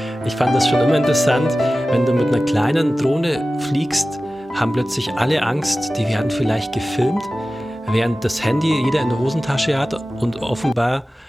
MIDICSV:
0, 0, Header, 1, 2, 480
1, 0, Start_track
1, 0, Key_signature, 1, "major"
1, 0, Tempo, 558140
1, 414, Time_signature, 3, 2, 24, 8
1, 1378, Tempo, 578592
1, 4258, Tempo, 557621
1, 9122, End_track
2, 0, Start_track
2, 0, Title_t, "Grand piano"
2, 0, Program_c, 0, 0
2, 0, Note_on_c, 0, 45, 79
2, 0, Note_on_c, 0, 57, 58
2, 0, Note_on_c, 0, 67, 57
2, 0, Note_on_c, 0, 72, 92
2, 168, Note_off_c, 0, 45, 0
2, 173, Note_off_c, 0, 72, 0
2, 181, Note_on_c, 0, 45, 82
2, 374, Note_off_c, 0, 57, 0
2, 375, Note_off_c, 0, 67, 0
2, 403, Note_on_c, 0, 79, 127
2, 405, Note_on_c, 0, 47, 85
2, 407, Note_on_c, 0, 62, 68
2, 408, Note_on_c, 0, 67, 64
2, 409, Note_off_c, 0, 45, 0
2, 523, Note_on_c, 0, 78, 119
2, 527, Note_off_c, 0, 79, 0
2, 625, Note_off_c, 0, 47, 0
2, 635, Note_on_c, 0, 74, 114
2, 638, Note_on_c, 0, 47, 76
2, 647, Note_off_c, 0, 78, 0
2, 763, Note_off_c, 0, 74, 0
2, 765, Note_on_c, 0, 76, 107
2, 877, Note_off_c, 0, 47, 0
2, 889, Note_off_c, 0, 76, 0
2, 891, Note_on_c, 0, 74, 121
2, 896, Note_on_c, 0, 47, 81
2, 1109, Note_off_c, 0, 74, 0
2, 1119, Note_off_c, 0, 47, 0
2, 1124, Note_on_c, 0, 71, 108
2, 1132, Note_on_c, 0, 47, 73
2, 1250, Note_on_c, 0, 74, 98
2, 1251, Note_off_c, 0, 71, 0
2, 1340, Note_off_c, 0, 62, 0
2, 1340, Note_off_c, 0, 67, 0
2, 1370, Note_off_c, 0, 47, 0
2, 1371, Note_on_c, 0, 76, 123
2, 1372, Note_on_c, 0, 64, 58
2, 1373, Note_on_c, 0, 67, 58
2, 1375, Note_off_c, 0, 74, 0
2, 1379, Note_on_c, 0, 48, 77
2, 1493, Note_off_c, 0, 76, 0
2, 1496, Note_on_c, 0, 74, 92
2, 1601, Note_off_c, 0, 48, 0
2, 1611, Note_on_c, 0, 72, 106
2, 1613, Note_on_c, 0, 48, 67
2, 1616, Note_off_c, 0, 74, 0
2, 1822, Note_off_c, 0, 64, 0
2, 1823, Note_off_c, 0, 67, 0
2, 1831, Note_off_c, 0, 72, 0
2, 1847, Note_on_c, 0, 71, 97
2, 1849, Note_off_c, 0, 48, 0
2, 1852, Note_on_c, 0, 67, 52
2, 1854, Note_on_c, 0, 62, 52
2, 1857, Note_on_c, 0, 50, 72
2, 2079, Note_off_c, 0, 50, 0
2, 2091, Note_on_c, 0, 50, 58
2, 2305, Note_off_c, 0, 71, 0
2, 2331, Note_off_c, 0, 50, 0
2, 2341, Note_on_c, 0, 69, 72
2, 2345, Note_on_c, 0, 50, 59
2, 2569, Note_off_c, 0, 50, 0
2, 2578, Note_on_c, 0, 76, 80
2, 2581, Note_on_c, 0, 50, 59
2, 2727, Note_off_c, 0, 76, 0
2, 2780, Note_off_c, 0, 69, 0
2, 2795, Note_off_c, 0, 67, 0
2, 2797, Note_off_c, 0, 62, 0
2, 2817, Note_off_c, 0, 50, 0
2, 2825, Note_on_c, 0, 78, 73
2, 2829, Note_on_c, 0, 50, 70
2, 2829, Note_on_c, 0, 66, 47
2, 2830, Note_on_c, 0, 62, 50
2, 3056, Note_off_c, 0, 50, 0
2, 3069, Note_on_c, 0, 50, 58
2, 3280, Note_off_c, 0, 62, 0
2, 3280, Note_off_c, 0, 66, 0
2, 3300, Note_on_c, 0, 79, 70
2, 3304, Note_off_c, 0, 50, 0
2, 3305, Note_on_c, 0, 62, 37
2, 3306, Note_on_c, 0, 43, 52
2, 3306, Note_on_c, 0, 67, 37
2, 3311, Note_off_c, 0, 78, 0
2, 3540, Note_off_c, 0, 43, 0
2, 3555, Note_on_c, 0, 55, 43
2, 3781, Note_off_c, 0, 79, 0
2, 3782, Note_off_c, 0, 55, 0
2, 3782, Note_on_c, 0, 83, 76
2, 3788, Note_on_c, 0, 43, 47
2, 4016, Note_off_c, 0, 43, 0
2, 4024, Note_on_c, 0, 55, 49
2, 4220, Note_off_c, 0, 62, 0
2, 4221, Note_off_c, 0, 67, 0
2, 4222, Note_off_c, 0, 83, 0
2, 4251, Note_off_c, 0, 55, 0
2, 4253, Note_on_c, 0, 62, 38
2, 4254, Note_on_c, 0, 72, 41
2, 4254, Note_on_c, 0, 81, 83
2, 4257, Note_on_c, 0, 42, 54
2, 4492, Note_off_c, 0, 42, 0
2, 4504, Note_on_c, 0, 54, 51
2, 4703, Note_off_c, 0, 62, 0
2, 4704, Note_off_c, 0, 72, 0
2, 4732, Note_on_c, 0, 79, 78
2, 4734, Note_off_c, 0, 54, 0
2, 4734, Note_on_c, 0, 43, 55
2, 4736, Note_on_c, 0, 62, 39
2, 4736, Note_on_c, 0, 71, 38
2, 4738, Note_off_c, 0, 81, 0
2, 4855, Note_off_c, 0, 79, 0
2, 4855, Note_on_c, 0, 78, 71
2, 4968, Note_off_c, 0, 43, 0
2, 4969, Note_on_c, 0, 74, 68
2, 4974, Note_on_c, 0, 55, 45
2, 4977, Note_off_c, 0, 78, 0
2, 5094, Note_off_c, 0, 74, 0
2, 5094, Note_on_c, 0, 76, 66
2, 5209, Note_off_c, 0, 55, 0
2, 5210, Note_on_c, 0, 74, 75
2, 5215, Note_on_c, 0, 43, 53
2, 5216, Note_off_c, 0, 76, 0
2, 5358, Note_off_c, 0, 74, 0
2, 5443, Note_on_c, 0, 78, 78
2, 5448, Note_on_c, 0, 55, 52
2, 5451, Note_off_c, 0, 43, 0
2, 5668, Note_off_c, 0, 78, 0
2, 5682, Note_on_c, 0, 79, 72
2, 5688, Note_off_c, 0, 55, 0
2, 5691, Note_on_c, 0, 43, 51
2, 5809, Note_on_c, 0, 78, 69
2, 5813, Note_off_c, 0, 79, 0
2, 5927, Note_on_c, 0, 79, 84
2, 5930, Note_off_c, 0, 43, 0
2, 5932, Note_on_c, 0, 55, 51
2, 5937, Note_off_c, 0, 78, 0
2, 6056, Note_off_c, 0, 79, 0
2, 6058, Note_on_c, 0, 83, 81
2, 6149, Note_off_c, 0, 62, 0
2, 6149, Note_off_c, 0, 71, 0
2, 6173, Note_off_c, 0, 55, 0
2, 6182, Note_off_c, 0, 83, 0
2, 6184, Note_on_c, 0, 81, 79
2, 6186, Note_on_c, 0, 60, 42
2, 6189, Note_on_c, 0, 45, 57
2, 6192, Note_on_c, 0, 69, 41
2, 6423, Note_off_c, 0, 45, 0
2, 6435, Note_on_c, 0, 57, 51
2, 6474, Note_off_c, 0, 81, 0
2, 6665, Note_off_c, 0, 57, 0
2, 6671, Note_on_c, 0, 84, 91
2, 6676, Note_on_c, 0, 45, 56
2, 6905, Note_off_c, 0, 45, 0
2, 6911, Note_on_c, 0, 57, 53
2, 7113, Note_off_c, 0, 60, 0
2, 7114, Note_off_c, 0, 84, 0
2, 7116, Note_off_c, 0, 69, 0
2, 7142, Note_off_c, 0, 57, 0
2, 7145, Note_on_c, 0, 83, 86
2, 7146, Note_on_c, 0, 64, 46
2, 7147, Note_on_c, 0, 62, 43
2, 7150, Note_on_c, 0, 44, 66
2, 7381, Note_off_c, 0, 44, 0
2, 7385, Note_off_c, 0, 83, 0
2, 7389, Note_on_c, 0, 84, 89
2, 7394, Note_on_c, 0, 56, 57
2, 7502, Note_on_c, 0, 83, 93
2, 7507, Note_off_c, 0, 84, 0
2, 7592, Note_off_c, 0, 62, 0
2, 7592, Note_off_c, 0, 64, 0
2, 7622, Note_off_c, 0, 56, 0
2, 7624, Note_off_c, 0, 83, 0
2, 7627, Note_on_c, 0, 64, 46
2, 7628, Note_on_c, 0, 45, 65
2, 7628, Note_on_c, 0, 81, 91
2, 7632, Note_on_c, 0, 60, 45
2, 7858, Note_off_c, 0, 45, 0
2, 7859, Note_on_c, 0, 57, 60
2, 8092, Note_off_c, 0, 57, 0
2, 8103, Note_off_c, 0, 81, 0
2, 8103, Note_on_c, 0, 76, 88
2, 8107, Note_on_c, 0, 45, 58
2, 8318, Note_off_c, 0, 76, 0
2, 8336, Note_off_c, 0, 45, 0
2, 8346, Note_on_c, 0, 57, 60
2, 8575, Note_off_c, 0, 57, 0
2, 8584, Note_on_c, 0, 45, 62
2, 8813, Note_off_c, 0, 45, 0
2, 8819, Note_on_c, 0, 57, 65
2, 9025, Note_off_c, 0, 64, 0
2, 9027, Note_off_c, 0, 60, 0
2, 9051, Note_off_c, 0, 57, 0
2, 9051, Note_on_c, 0, 79, 103
2, 9058, Note_on_c, 0, 47, 71
2, 9058, Note_on_c, 0, 62, 49
2, 9061, Note_on_c, 0, 67, 53
2, 9122, Note_off_c, 0, 47, 0
2, 9122, Note_off_c, 0, 62, 0
2, 9122, Note_off_c, 0, 67, 0
2, 9122, Note_off_c, 0, 79, 0
2, 9122, End_track
0, 0, End_of_file